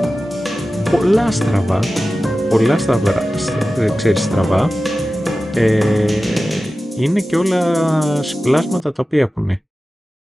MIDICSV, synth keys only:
0, 0, Header, 1, 2, 480
1, 0, Start_track
1, 0, Tempo, 550459
1, 31, Time_signature, 4, 2, 24, 8
1, 7674, End_track
2, 0, Start_track
2, 0, Title_t, "Synth keys"
2, 0, Program_c, 0, 88
2, 0, Control_c, 0, 64, 127
2, 0, Note_on_c, 0, 58, 75
2, 0, Note_on_c, 0, 62, 66
2, 0, Note_on_c, 0, 65, 67
2, 0, Note_on_c, 0, 67, 87
2, 0, Note_on_c, 0, 72, 80
2, 26, Note_off_c, 0, 58, 0
2, 26, Note_on_c, 0, 58, 93
2, 31, Note_off_c, 0, 62, 0
2, 31, Note_on_c, 0, 62, 91
2, 37, Note_off_c, 0, 65, 0
2, 37, Note_on_c, 0, 65, 92
2, 42, Note_on_c, 0, 74, 104
2, 608, Note_off_c, 0, 58, 0
2, 611, Note_off_c, 0, 62, 0
2, 614, Note_off_c, 0, 65, 0
2, 616, Note_off_c, 0, 74, 0
2, 747, Note_on_c, 0, 58, 93
2, 752, Note_on_c, 0, 62, 84
2, 757, Note_on_c, 0, 65, 84
2, 762, Note_on_c, 0, 69, 99
2, 997, Note_off_c, 0, 69, 0
2, 1137, Note_off_c, 0, 58, 0
2, 1139, Note_off_c, 0, 62, 0
2, 1142, Note_off_c, 0, 65, 0
2, 1360, Note_on_c, 0, 79, 66
2, 1366, Note_on_c, 0, 74, 58
2, 1467, Note_off_c, 0, 79, 0
2, 1470, Note_off_c, 0, 74, 0
2, 1477, Note_on_c, 0, 76, 77
2, 1481, Note_on_c, 0, 70, 64
2, 1592, Note_off_c, 0, 76, 0
2, 1595, Note_off_c, 0, 70, 0
2, 1601, Note_on_c, 0, 74, 66
2, 1607, Note_on_c, 0, 69, 56
2, 1708, Note_on_c, 0, 56, 96
2, 1714, Note_on_c, 0, 61, 88
2, 1718, Note_on_c, 0, 66, 92
2, 1720, Control_c, 0, 64, 0
2, 1723, Note_off_c, 0, 67, 0
2, 1724, Note_on_c, 0, 70, 108
2, 1725, Note_off_c, 0, 72, 0
2, 1826, Note_off_c, 0, 74, 0
2, 1830, Note_off_c, 0, 69, 0
2, 1857, Control_c, 0, 64, 127
2, 2189, Note_off_c, 0, 56, 0
2, 2192, Note_off_c, 0, 61, 0
2, 2194, Note_off_c, 0, 66, 0
2, 2197, Note_off_c, 0, 70, 0
2, 2314, Note_on_c, 0, 56, 76
2, 2318, Note_on_c, 0, 60, 55
2, 2323, Note_on_c, 0, 66, 69
2, 2329, Note_on_c, 0, 70, 85
2, 2371, Note_off_c, 0, 60, 0
2, 2375, Note_on_c, 0, 61, 71
2, 2695, Note_off_c, 0, 56, 0
2, 2699, Note_off_c, 0, 66, 0
2, 2702, Note_off_c, 0, 70, 0
2, 2725, Note_off_c, 0, 61, 0
2, 2794, Note_on_c, 0, 56, 72
2, 2799, Note_on_c, 0, 61, 67
2, 2804, Note_on_c, 0, 66, 64
2, 2809, Note_on_c, 0, 72, 76
2, 3561, Note_off_c, 0, 56, 0
2, 3563, Note_off_c, 0, 61, 0
2, 3566, Note_off_c, 0, 66, 0
2, 3568, Note_off_c, 0, 72, 0
2, 3866, Note_on_c, 0, 55, 98
2, 3871, Note_on_c, 0, 62, 90
2, 3877, Note_on_c, 0, 64, 92
2, 3881, Note_on_c, 0, 71, 86
2, 3882, Control_c, 0, 64, 0
2, 3935, Note_off_c, 0, 71, 0
2, 3939, Note_on_c, 0, 72, 105
2, 4026, Control_c, 0, 64, 127
2, 4448, Note_off_c, 0, 55, 0
2, 4451, Note_off_c, 0, 62, 0
2, 4454, Note_off_c, 0, 64, 0
2, 4485, Note_off_c, 0, 72, 0
2, 4590, Note_on_c, 0, 55, 93
2, 4595, Note_on_c, 0, 62, 85
2, 4600, Note_on_c, 0, 64, 88
2, 4605, Note_on_c, 0, 72, 107
2, 4978, Note_off_c, 0, 55, 0
2, 4981, Note_off_c, 0, 62, 0
2, 4983, Note_off_c, 0, 64, 0
2, 4986, Note_off_c, 0, 72, 0
2, 5067, Note_on_c, 0, 55, 86
2, 5072, Note_on_c, 0, 62, 78
2, 5077, Note_on_c, 0, 64, 76
2, 5082, Note_on_c, 0, 72, 98
2, 5648, Note_off_c, 0, 55, 0
2, 5651, Note_off_c, 0, 62, 0
2, 5653, Note_off_c, 0, 64, 0
2, 5656, Note_off_c, 0, 72, 0
2, 5779, Note_on_c, 0, 58, 74
2, 5790, Note_on_c, 0, 62, 66
2, 5800, Note_on_c, 0, 65, 64
2, 5802, Control_c, 0, 64, 0
2, 5811, Note_on_c, 0, 72, 82
2, 5939, Control_c, 0, 64, 127
2, 7670, Note_off_c, 0, 58, 0
2, 7674, Note_off_c, 0, 62, 0
2, 7674, Note_off_c, 0, 65, 0
2, 7674, Note_off_c, 0, 72, 0
2, 7674, End_track
0, 0, End_of_file